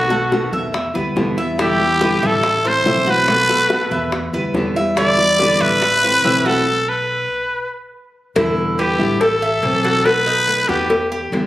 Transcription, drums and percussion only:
0.10 high bongo soft
0.32 high bongo medium
0.53 high bongo soft
0.74 high bongo medium
0.95 high bongo soft
1.17 high bongo soft
1.17 low bongo medium
1.59 high bongo medium
1.80 high bongo soft
2.01 high bongo medium
2.23 high bongo soft
2.44 high bongo medium
2.64 high bongo soft
2.86 high bongo soft
2.86 low bongo medium
3.28 high bongo medium
3.50 high bongo soft
3.70 high bongo medium
3.91 high bongo soft
4.12 high bongo medium
4.33 high bongo soft
4.55 high bongo soft
4.55 low bongo medium
4.97 high bongo medium
5.18 high bongo soft
5.39 high bongo medium
5.61 high bongo soft
5.82 high bongo medium
6.04 high bongo soft
6.25 high bongo soft
6.25 low bongo medium
8.36 cowbell loud
8.79 cowbell medium
9.21 cowbell loud
9.63 cowbell medium
9.84 cowbell medium
10.06 cowbell loud
10.48 cowbell medium
10.90 cowbell loud
11.33 cowbell medium

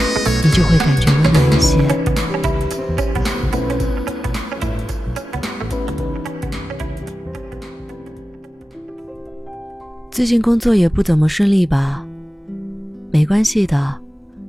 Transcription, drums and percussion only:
0.25 open hi-hat medium
0.25 tambourine medium
0.43 closed hi-hat soft
0.52 kick medium
0.52 snare medium
0.52 closed hi-hat medium
0.80 snare medium
0.80 closed hi-hat medium
0.97 closed hi-hat medium
1.07 snare medium
1.07 closed hi-hat medium
1.24 snare medium
1.34 snare loud
1.34 open hi-hat medium
1.52 snare medium
1.52 closed hi-hat medium
1.62 kick loud
1.62 closed hi-hat medium
1.62 tambourine medium
1.90 closed hi-hat medium
2.06 kick loud
2.06 closed hi-hat medium
2.16 snare loud
2.16 clap medium
2.16 closed hi-hat medium
2.16 tambourine loud
2.44 kick medium
2.44 closed hi-hat medium
2.44 tambourine medium
2.61 closed hi-hat soft
2.71 closed hi-hat medium
2.71 tambourine medium
2.98 kick medium
2.98 closed hi-hat medium
2.98 tambourine medium
3.15 kick medium
3.15 closed hi-hat medium
3.25 snare loud
3.25 clap medium
3.25 closed hi-hat medium
3.25 tambourine loud
3.43 kick medium
3.53 closed hi-hat medium
3.53 tambourine medium
3.70 closed hi-hat medium
3.80 kick loud
3.80 closed hi-hat medium
3.80 tambourine medium
4.08 closed hi-hat medium
4.24 kick loud
4.24 closed hi-hat medium
4.34 snare loud
4.34 clap medium
4.34 closed hi-hat medium
4.34 tambourine loud
4.61 kick medium
4.61 closed hi-hat medium
4.61 tambourine medium
4.79 closed hi-hat soft
4.89 kick medium
4.89 closed hi-hat medium
4.89 tambourine medium
5.16 closed hi-hat medium
5.16 tambourine medium
5.33 closed hi-hat medium
5.43 snare loud
5.43 clap medium
5.43 closed hi-hat medium
5.43 tambourine loud
5.71 kick loud
5.71 closed hi-hat medium
5.71 tambourine medium
5.88 closed hi-hat medium
5.98 kick loud
5.98 closed hi-hat medium
6.26 closed hi-hat medium
6.42 kick loud
6.42 closed hi-hat medium
6.52 snare loud
6.52 clap medium
6.52 closed hi-hat medium
6.80 kick medium
6.80 closed hi-hat medium
6.97 closed hi-hat medium
7.07 closed hi-hat medium
7.35 kick medium
7.35 closed hi-hat medium
7.52 kick loud
7.52 closed hi-hat soft
7.62 snare loud
7.62 clap medium
7.62 closed hi-hat medium
7.79 kick medium
7.89 closed hi-hat medium
8.06 closed hi-hat medium
8.17 kick loud
8.17 closed hi-hat medium
8.44 closed hi-hat medium
8.61 kick loud
8.61 closed hi-hat medium
8.71 snare loud
8.71 clap medium
8.71 closed hi-hat medium
8.98 open hi-hat medium
9.15 closed hi-hat soft
9.25 kick medium
9.25 closed hi-hat medium
9.53 closed hi-hat medium
9.70 closed hi-hat medium
9.80 snare loud
9.80 clap medium
9.80 closed hi-hat medium
10.07 kick loud
10.07 open hi-hat medium
10.25 closed hi-hat medium

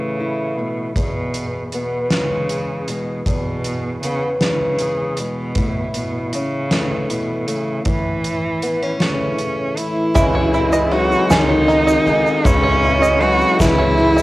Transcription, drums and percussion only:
0.96 kick medium
0.96 closed hi-hat medium
1.34 closed hi-hat soft
1.72 closed hi-hat soft
2.10 snare medium
2.10 closed hi-hat medium
2.49 closed hi-hat soft
2.88 closed hi-hat soft
3.26 kick medium
3.26 closed hi-hat medium
3.64 closed hi-hat soft
4.03 closed hi-hat soft
4.41 snare medium
4.41 closed hi-hat medium
4.79 closed hi-hat soft
5.17 closed hi-hat soft
5.55 kick medium
5.55 closed hi-hat medium
5.94 closed hi-hat soft
6.33 closed hi-hat soft
6.71 snare medium
6.71 closed hi-hat medium
7.10 closed hi-hat soft
7.48 closed hi-hat soft
7.85 kick medium
7.85 closed hi-hat medium
8.24 closed hi-hat soft
8.62 closed hi-hat soft
9.00 snare medium
9.00 closed hi-hat medium
9.38 closed hi-hat soft
9.77 closed hi-hat soft
10.15 kick loud
10.15 ride medium
10.15 shaker medium
10.54 ride medium
10.54 shaker soft
10.73 shaker medium
10.92 ride medium
11.12 shaker soft
11.30 snare loud
11.30 ride medium
11.30 shaker loud
11.69 ride medium
11.69 shaker soft
11.88 shaker medium
12.07 ride medium
12.07 shaker soft
12.27 shaker soft
12.45 kick loud
12.45 ride medium
12.45 shaker loud
12.84 ride medium
13.04 shaker medium
13.23 ride medium
13.41 shaker soft
13.60 kick medium
13.60 snare loud
13.60 ride medium
13.60 shaker loud
13.98 ride medium
14.18 shaker medium

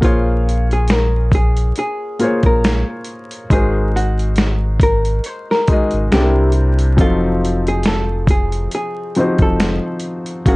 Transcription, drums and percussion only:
0.02 kick loud
0.02 closed hi-hat medium
0.49 closed hi-hat medium
0.71 closed hi-hat soft
0.88 finger snap medium
0.88 snare medium
0.88 closed hi-hat medium
1.32 kick loud
1.32 closed hi-hat medium
1.57 closed hi-hat soft
1.76 closed hi-hat medium
2.20 closed hi-hat medium
2.43 kick medium
2.43 closed hi-hat soft
2.64 finger snap medium
2.64 snare loud
2.64 closed hi-hat medium
3.04 closed hi-hat medium
3.31 closed hi-hat medium
3.50 kick loud
3.50 closed hi-hat medium
3.97 closed hi-hat medium
4.19 closed hi-hat soft
4.36 finger snap medium
4.36 snare medium
4.36 closed hi-hat medium
4.80 kick loud
4.80 closed hi-hat medium
5.05 closed hi-hat soft
5.24 closed hi-hat medium
5.51 snare soft
5.67 kick medium
5.67 closed hi-hat medium
5.91 closed hi-hat soft
6.12 finger snap medium
6.12 snare loud
6.12 closed hi-hat medium
6.52 closed hi-hat medium
6.79 closed hi-hat soft
6.98 kick loud
6.98 closed hi-hat medium
7.45 closed hi-hat medium
7.67 closed hi-hat soft
7.83 finger snap medium
7.83 snare loud
7.83 closed hi-hat medium
8.27 kick loud
8.27 closed hi-hat medium
8.52 closed hi-hat medium
8.71 closed hi-hat medium
9.15 closed hi-hat medium
9.38 kick medium
9.38 closed hi-hat soft
9.60 finger snap medium
9.60 snare loud
9.60 closed hi-hat medium
10.00 closed hi-hat medium
10.26 closed hi-hat medium
10.46 kick loud
10.46 closed hi-hat medium

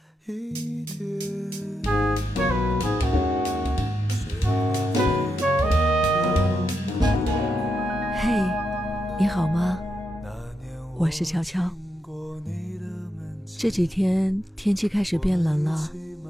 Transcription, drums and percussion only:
0.55 closed hi-hat medium
0.87 closed hi-hat medium
1.20 closed hi-hat medium
1.52 closed hi-hat soft
1.84 ride soft
2.16 hi-hat pedal soft
2.16 ride medium
2.36 ride medium
2.80 cross-stick medium
2.80 hi-hat pedal soft
2.80 ride medium
3.00 kick medium
3.00 ride medium
3.45 hi-hat pedal medium
3.45 ride medium
3.65 kick medium
3.65 ride soft
3.78 ride soft
4.09 cross-stick medium
4.09 hi-hat pedal soft
4.09 ride medium
4.29 ride soft
4.41 ride soft
4.74 hi-hat pedal medium
4.74 ride medium
4.94 snare medium
4.94 ride medium
5.38 cross-stick medium
5.38 hi-hat pedal medium
5.38 ride medium
5.59 kick medium
5.59 ride soft
5.71 ride medium
6.04 hi-hat pedal medium
6.04 ride medium
6.23 ride soft
6.36 ride medium
6.68 cross-stick medium
6.68 hi-hat pedal medium
6.68 ride medium
6.88 ride soft
7.00 kick medium
7.00 snare medium
7.26 kick soft
7.26 crash medium

